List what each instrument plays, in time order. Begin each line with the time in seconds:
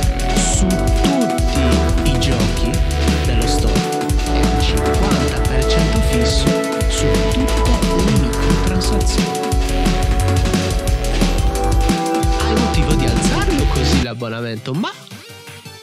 Already playing: ambient pad C#5 F#5
0.03 detuned saw bass E1, analog synth pad B3 E4 G4 E5, ambient pad E4, kick, closed hi-hat
0.19 ambient pad B4, closed hi-hat
0.28 snare
0.35 snare, closed hi-hat
0.45 closed hi-hat
0.54 detuned saw bass G1, kick, closed hi-hat
0.62 kick
0.70 snare, closed hi-hat
0.79 closed hi-hat
0.87 kick, closed hi-hat
0.96 snare, closed hi-hat
1.04 snare, closed hi-hat
1.13 closed hi-hat
1.21 closed hi-hat
1.30 snare, closed hi-hat
1.38 kick, closed hi-hat, open hi-hat
1.47 snare
1.55 detuned saw bass D2, closed hi-hat
1.71 snare, closed hi-hat
1.89 detuned saw bass E1, kick, closed hi-hat
1.98 kick, snare
2.06 wobble bass E1, closed hi-hat
2.15 snare, closed hi-hat
2.23 wobble bass G1, kick, snare, closed hi-hat
2.31 snare, closed hi-hat
2.40 snare, closed hi-hat
2.48 snare, closed hi-hat
2.56 detuned saw bass E1, kick, closed hi-hat
2.65 closed hi-hat
2.74 detuned saw bass D2, ambient pad D4, analog synth pad D4 F#4 A4 F#5, kick, closed hi-hat
2.86 ambient pad A4
2.91 closed hi-hat
2.95 ambient pad E5
3.00 snare
3.08 snare, closed hi-hat
3.16 closed hi-hat
3.24 detuned saw bass F#1, kick, closed hi-hat
3.33 kick
3.42 snare, closed hi-hat
3.50 closed hi-hat
3.59 kick, closed hi-hat
3.67 snare, closed hi-hat
3.75 snare, closed hi-hat
3.84 closed hi-hat
3.92 closed hi-hat
4.01 snare, closed hi-hat
4.09 kick, closed hi-hat, open hi-hat
4.18 snare
4.26 detuned saw bass A1, closed hi-hat
4.43 snare, closed hi-hat
4.60 detuned saw bass D2, kick, closed hi-hat
4.69 kick, snare
4.77 detuned saw bass D2, closed hi-hat
4.86 snare, closed hi-hat
4.94 kick, snare, closed hi-hat
5.03 snare, closed hi-hat
5.11 snare, closed hi-hat
5.15 snare, closed hi-hat
5.20 snare, closed hi-hat
5.28 detuned saw bass A1, kick, closed hi-hat
5.37 closed hi-hat
5.45 detuned saw bass A1, analog synth pad C#4 B4 E5, kick, closed hi-hat
5.62 closed hi-hat
5.70 snare
5.79 ambient pad B5, snare, closed hi-hat
5.87 closed hi-hat
5.96 detuned saw bass C#2, kick, closed hi-hat
6.04 kick
6.13 snare, closed hi-hat
6.21 closed hi-hat
6.30 kick, closed hi-hat
6.38 snare, closed hi-hat
6.46 snare, closed hi-hat
6.55 closed hi-hat
6.64 closed hi-hat
6.72 snare, closed hi-hat
6.81 kick, closed hi-hat, open hi-hat
6.89 snare
6.97 detuned saw bass G1, closed hi-hat
7.14 snare, closed hi-hat
7.31 detuned saw bass A1, kick, closed hi-hat
7.40 kick, snare
7.48 detuned saw bass A1, snare, closed hi-hat
7.57 snare, closed hi-hat
7.65 kick, snare, closed hi-hat
7.73 snare, closed hi-hat
7.82 snare, closed hi-hat
7.90 closed hi-hat
7.99 kick, snare, closed hi-hat, high tom
8.07 snare, closed hi-hat, mid tom
8.16 detuned saw bass F#1, analog synth pad F#4 F#5, kick, closed hi-hat
8.26 ambient pad C#5
8.33 closed hi-hat
8.41 snare
8.50 snare, closed hi-hat
8.59 closed hi-hat
8.67 detuned saw bass A1, kick, closed hi-hat
8.76 kick
8.84 snare, closed hi-hat
8.93 closed hi-hat
9.00 kick, closed hi-hat
9.09 snare, closed hi-hat
9.18 snare, closed hi-hat
9.26 closed hi-hat
9.35 closed hi-hat
9.43 snare, closed hi-hat
9.51 kick, closed hi-hat, open hi-hat
9.60 snare
9.69 detuned saw bass E1, closed hi-hat
9.85 snare, closed hi-hat
10.02 detuned saw bass F#1, kick, closed hi-hat
10.11 kick, snare
10.20 detuned saw bass F#2, closed hi-hat
10.28 snare, closed hi-hat
10.36 kick, snare, closed hi-hat
10.45 snare, closed hi-hat
10.54 snare, closed hi-hat
10.57 snare, closed hi-hat
10.62 snare, closed hi-hat
10.70 detuned saw bass E1, kick, closed hi-hat
10.79 closed hi-hat
10.87 detuned saw bass E1, ambient pad E4, analog synth pad E4 G4 B4 G5, kick, closed hi-hat
10.92 ambient pad B4
11.04 closed hi-hat
11.13 snare
11.21 snare, closed hi-hat
11.29 closed hi-hat
11.38 detuned saw bass G1, kick, closed hi-hat
11.47 kick
11.55 snare, closed hi-hat
11.64 closed hi-hat
11.71 kick, closed hi-hat
11.81 snare, closed hi-hat
11.89 snare, closed hi-hat
11.98 closed hi-hat
12.05 closed hi-hat
12.15 snare, closed hi-hat
12.23 kick, closed hi-hat, open hi-hat
12.31 snare
12.40 detuned saw bass D2, closed hi-hat
12.57 snare, closed hi-hat
12.74 detuned saw bass E1, kick, closed hi-hat
12.82 kick, snare
12.90 wobble bass E1, closed hi-hat
12.99 closed hi-hat
13.08 wobble bass G1, kick, snare, closed hi-hat
13.16 snare, closed hi-hat
13.24 snare, closed hi-hat
13.33 snare, closed hi-hat
13.42 detuned saw bass E1, kick, closed hi-hat
13.50 snare, closed hi-hat
13.58 detuned saw bass D2, analog synth pad D4 F#4 A4 F#5, kick, closed hi-hat
13.76 closed hi-hat
13.84 snare
13.92 snare, closed hi-hat